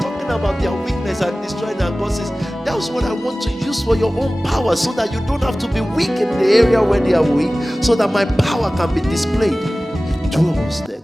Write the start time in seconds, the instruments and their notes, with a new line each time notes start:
Already playing: tine electric piano G#3 B3 D4 F#4, string section G#4 G#5
0.01 tenor saxophone D4, snare
0.16 muted fingered electric bass stroke
0.28 fingered electric bass E2, closed hi-hat, low conga
0.46 tenor saxophone C#4, kick
0.58 tine electric piano G3 B3 D4 F#4, tenor saxophone B3, kick, closed hi-hat, muted conga, high conga
0.65 tine electric piano G#3
0.89 fingered electric bass D2, kick, closed hi-hat
1.06 tenor saxophone A3, high conga
1.20 tenor saxophone G#3, snare, closed hi-hat, high conga
1.36 muted conga
1.50 open hi-hat, high conga, low conga
1.68 tenor saxophone F#3
1.79 fingered electric bass A1, tine electric piano G#3 B3 C#4 E4, tenor saxophone G#3, string section E4 E5, kick, closed hi-hat, muted conga, low conga
1.96 muted conga
2.10 kick, closed hi-hat, high conga
2.28 tenor saxophone F#3
2.39 tenor saxophone E3, snare, closed hi-hat, muted conga, high conga
2.56 muted conga
2.70 string section B4 B5, closed hi-hat, low conga
2.99 tine electric piano G#3 B3 C#4 E4, kick, closed hi-hat, muted conga, high conga
3.17 muted conga
3.31 closed hi-hat
3.47 kick, high conga
3.61 snare, closed hi-hat, muted conga, high conga
3.78 fingered electric bass C#2, muted conga
3.90 fingered electric bass F#1, tine electric piano F#3 A3 C#4 E4, string section A4 A5, kick, open hi-hat, high conga, low conga
4.21 fingered electric bass F#1, closed hi-hat, muted conga, low conga
4.51 kick, closed hi-hat, high conga
4.82 snare, closed hi-hat, muted conga, high conga
4.99 muted fingered electric bass stroke
5.11 fingered electric bass E1, closed hi-hat, low conga
5.28 kick
5.41 tine electric piano F#3 A3 C#4 F#4, tenor saxophone G#3, kick, closed hi-hat, high conga
5.59 tenor saxophone C#4, muted conga
5.72 fingered electric bass A1, tenor saxophone D4, string section G#4 G#5, kick, closed hi-hat
5.89 tenor saxophone E4, high conga
6.02 tenor saxophone F#4, snare, closed hi-hat, high conga
6.18 tenor saxophone G#4
6.32 closed hi-hat, high conga, low conga
6.49 tenor saxophone A4
6.61 fingered electric bass B1, tonewheel organ D3 A3 B3, tine electric piano F#3 A3 C#4 D4, string section F#4 F#5, tenor saxophone F#4, kick, closed hi-hat, low conga
6.79 tenor saxophone E4, muted conga
6.92 tenor saxophone D4, kick, closed hi-hat, high conga
7.10 tenor saxophone B3
7.23 snare, closed hi-hat, muted conga, high conga
7.39 muted conga
7.53 closed hi-hat, low conga
7.82 tine electric piano F#3 A3 C#4 D4, kick, closed hi-hat, muted conga, high conga
8.00 muted conga
8.14 closed hi-hat
8.30 kick, snare, high conga
8.43 tenor saxophone D4, snare, closed hi-hat, muted conga, high conga
8.60 fingered electric bass D2, tenor saxophone E4
8.73 fingered electric bass F2, snare, open hi-hat, high conga, low conga
8.90 tenor saxophone F#4, kick
9.03 fingered electric bass E2, tonewheel organ D3 B3 E4, tine electric piano F#3 G3 B3 D4, string section E4 E5, tenor saxophone G#4, kick, closed hi-hat, muted conga, low conga
9.10 tine electric piano G#3
9.20 muted conga
9.34 kick, closed hi-hat, high conga
9.51 tenor saxophone A4
9.63 snare, closed hi-hat, muted conga, high conga
9.81 muted fingered electric bass stroke
9.93 fingered electric bass E2, tenor saxophone F#4, closed hi-hat, low conga
10.11 kick
10.23 tine electric piano F#3 G#3 B3 D4, kick, closed hi-hat, muted conga, high conga
10.54 fingered electric bass D2, tenor saxophone D4, kick, closed hi-hat
10.71 high conga